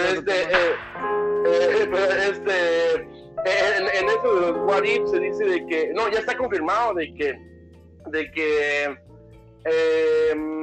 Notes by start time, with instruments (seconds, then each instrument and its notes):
Already playing: 808-style bass E1, harp F3 C4 G#4
0.00 closed hi-hat
0.43 closed hi-hat
0.54 clap
0.65 closed hi-hat
0.94 harp F3
0.99 harp C4
1.03 harp G#4
3.37 harp E5
3.59 harp F5
3.82 harp C#5
4.02 harp C5
4.24 harp C5
4.38 harp F3
4.46 harp C4
4.54 harp G#4